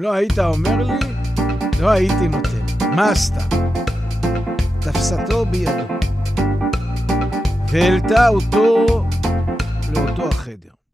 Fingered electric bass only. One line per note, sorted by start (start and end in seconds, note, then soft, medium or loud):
0.30 0.63 G1 loud
0.66 0.87 G1 medium
1.02 1.57 A#1 loud
1.73 2.06 G1 medium
2.10 2.31 A1 medium
2.45 2.78 A#1 medium
3.16 3.49 F1 loud
3.53 3.74 F1 loud
3.88 4.43 A1 medium
4.59 4.92 F1 medium
4.96 5.17 G1 medium
5.31 5.64 A1 medium
6.02 6.35 G1 loud
6.39 6.60 G1 medium
6.74 7.29 A#1 loud
7.46 7.78 G1 loud
7.82 8.03 A1 medium
8.17 8.50 A#1 medium
8.89 9.22 F1 loud
9.25 9.46 F1 loud
9.61 10.15 A1 medium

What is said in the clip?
לא היית אומר לי, לא הייתי נותנת. מה עשתה? תפסתו בידו, והעלתה אותו לאותו החדר,